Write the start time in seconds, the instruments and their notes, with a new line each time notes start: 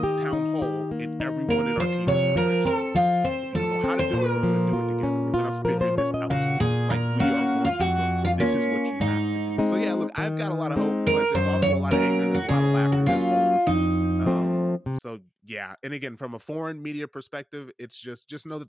Already playing: nylon-string guitar D#3, twelve-string acoustic guitar D#5
0.03 nylon-string guitar G4
0.33 nylon-string guitar D#4
0.62 nylon-string guitar G4
0.91 nylon-string guitar A#3
1.20 nylon-string guitar D#4
1.49 nylon-string guitar A#3, twelve-string acoustic guitar A#4
1.77 nylon-string guitar F3, twelve-string acoustic guitar C5
2.07 nylon-string guitar C3, twelve-string acoustic guitar C#5
2.36 nylon-string guitar F3, twelve-string acoustic guitar A#4
2.65 nylon-string guitar C4, twelve-string acoustic guitar A4
2.95 nylon-string guitar F3, twelve-string acoustic guitar F4
3.24 nylon-string guitar C4, twelve-string acoustic guitar C5
3.55 nylon-string guitar F3, twelve-string acoustic guitar A4
3.84 nylon-string guitar C4
3.99 twelve-string acoustic guitar C5
4.13 nylon-string guitar A#2, twelve-string acoustic guitar A#4
4.43 nylon-string guitar F3
4.73 nylon-string guitar F4
5.03 nylon-string guitar C#4
5.34 nylon-string guitar F4
5.65 nylon-string guitar F3 A#4
5.81 nylon-string guitar C5
5.97 nylon-string guitar C#4 C#5
6.14 nylon-string guitar D#5
6.30 nylon-string guitar C#3 F5, twelve-string acoustic guitar F#4
6.60 nylon-string guitar A#2, twelve-string acoustic guitar G#4
6.90 twelve-string acoustic guitar A#4
7.20 nylon-string guitar A#3 C#4 F5, twelve-string acoustic guitar F#4
7.65 twelve-string acoustic guitar F4
7.80 nylon-string guitar F2, twelve-string acoustic guitar F#4
8.25 twelve-string acoustic guitar F4
8.40 nylon-string guitar A#3 C#4 F4, twelve-string acoustic guitar C#4
9.00 nylon-string guitar G#2, twelve-string acoustic guitar D#4
9.58 nylon-string guitar G#3 C4 D#4
10.18 nylon-string guitar D#3
10.76 nylon-string guitar G#3 C4 D#4
11.07 twelve-string acoustic guitar A#4
11.35 nylon-string guitar F#2, twelve-string acoustic guitar C5
11.62 twelve-string acoustic guitar C#5
11.91 nylon-string guitar F#3 A#3 C#4, twelve-string acoustic guitar A#4
12.34 twelve-string acoustic guitar F#4
12.49 nylon-string guitar C#3, twelve-string acoustic guitar G#4
12.92 twelve-string acoustic guitar F#4
13.06 nylon-string guitar F#3 A#3 C#4, twelve-string acoustic guitar F4
13.67 nylon-string guitar F2, twelve-string acoustic guitar D#4
14.26 nylon-string guitar F3 A3 C4
14.86 nylon-string guitar C3